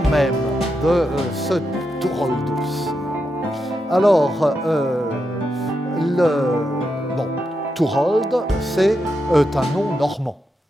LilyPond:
<<
  \new Staff \with { instrumentName = "Clean electric guitar" } { \time 3/4 \key d \dorian \tempo 4 = 106 <g g'>8 e'8 g'8 c'8 e'8 c'8 | c'8 f'8 a'8 f'8 a'8 f'8 | c'8 e'8 b'8 e'8 b'8 e'8 | g8 d'8 g'8 d'8 g'8 d'8 |
e8 e'8 g'8 e'8 g'8 e'8 | f4 a'4 a'8 e'8 | }
  \new Staff \with { instrumentName = "Steel-string acoustic guitar" } { \clef bass \time 3/4 \key d \dorian << { <g g'>8 e'4 g'4. | f'8 c'2~ c'8 | e'8 c'2~ c'8 | g'8 b2~ b8 |
e'8 c'2~ c'8 | a'8 f'2~ f'8 | } \\ { c4 e4 g,4 | d,4 d4 d4 | a,4 e4 e4 | b,4 d4 d4 |
c4 e4 e4 | d,4 d4. d,8 | } >> }
  \new Staff \with { instrumentName = "Upright bass" } { \clef bass \time 3/4 \key d \dorian c,2 r4 | r2. | r2. | r2. |
r2. | d,2 r4 | }
  \new DrumStaff \with { instrumentName = "Drums" } \drummode { \time 3/4 <bd cymr>8 cymr8 <cymr sn>4 <cymr sn>4 | r4 r4 r4 | r4 r4 r4 | r4 r4 r4 |
r4 r4 r4 | <bd cymr>8 cymr8 cymr4 <cymr sn>4 | }
>>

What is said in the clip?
même de euh, ce Touroldus. Alors, le, bon, Tourold, c'est un nom normand.